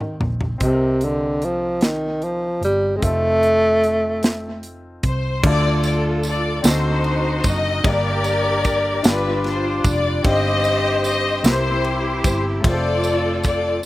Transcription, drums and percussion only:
0.00 mid tom
0.21 floor tom
0.41 floor tom
0.60 kick, closed hi-hat
1.01 closed hi-hat
1.42 closed hi-hat
1.81 snare, closed hi-hat
2.22 closed hi-hat
2.63 closed hi-hat
3.02 kick, closed hi-hat
3.43 closed hi-hat
3.84 closed hi-hat
4.23 snare, closed hi-hat
4.63 closed hi-hat
5.03 kick, closed hi-hat
5.43 kick, crash
5.83 ride, tambourine
6.23 ride, tambourine
6.64 snare, ride, tambourine
7.04 ride
7.44 kick, ride, tambourine
7.84 kick, ride
8.24 ride, tambourine
8.64 kick, ride, tambourine
9.04 snare, ride, tambourine
9.44 snare, ride
9.84 kick, ride, tambourine
10.24 kick, ride
10.64 ride, tambourine
11.04 ride, tambourine
11.44 snare, ride, tambourine
11.84 ride
12.24 kick, ride, tambourine
12.64 kick, ride
13.04 ride, tambourine
13.44 kick, ride, tambourine

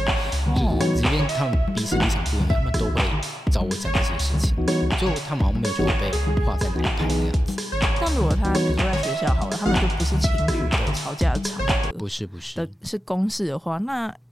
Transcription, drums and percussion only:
0.08 kick, clap
0.32 open hi-hat
0.46 high conga, low conga
0.56 kick
0.80 cross-stick, open hi-hat, high conga
1.05 kick, clap
1.20 low conga
1.29 open hi-hat
1.53 kick
1.68 high conga
1.77 cross-stick, open hi-hat
2.01 kick, clap
2.26 open hi-hat
2.40 high conga, low conga
2.50 kick
2.74 kick, cross-stick, open hi-hat
2.98 kick, clap
3.12 low conga
3.23 open hi-hat
3.47 kick
3.61 high conga
3.71 cross-stick, open hi-hat
3.95 kick, clap
4.19 open hi-hat
4.34 high conga, low conga
4.44 kick
4.68 cross-stick, open hi-hat, high conga
4.92 kick, clap
5.06 low conga
5.16 open hi-hat
5.40 kick
5.55 high conga
5.65 cross-stick, open hi-hat
5.89 kick, clap
6.13 open hi-hat
6.27 high conga, low conga
6.37 kick
6.61 kick, cross-stick, open hi-hat
6.85 kick, clap
7.00 low conga
7.10 open hi-hat
7.34 kick, closed hi-hat
7.48 closed hi-hat, high conga
7.58 cross-stick, open hi-hat
7.82 kick, clap, closed hi-hat
7.96 closed hi-hat
8.06 open hi-hat
8.20 high conga, low conga
8.31 kick, closed hi-hat
8.45 closed hi-hat
8.55 cross-stick, open hi-hat, high conga
8.79 kick, clap, closed hi-hat
8.93 closed hi-hat, low conga
9.03 open hi-hat
9.27 kick, closed hi-hat
9.41 closed hi-hat, high conga
9.52 cross-stick, open hi-hat
9.76 kick, clap, closed hi-hat
9.90 closed hi-hat
10.00 open hi-hat
10.14 high conga, low conga
10.24 kick, closed hi-hat
10.38 closed hi-hat
10.48 kick, cross-stick, open hi-hat
10.72 kick, clap, closed hi-hat
10.87 closed hi-hat, low conga
10.97 open hi-hat
11.21 kick, closed hi-hat
11.35 closed hi-hat, high conga
11.45 cross-stick, open hi-hat
11.69 kick, clap, closed hi-hat
11.84 closed hi-hat

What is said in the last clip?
哦、就是，即便他们彼此立场不一样，他们都会找我讲这些事情。就他们好像没有觉得我被划在哪一派这样子。但如果他比如说在学校好了，他们就不是情侣的吵架的场合，不是不是，是公事的话，那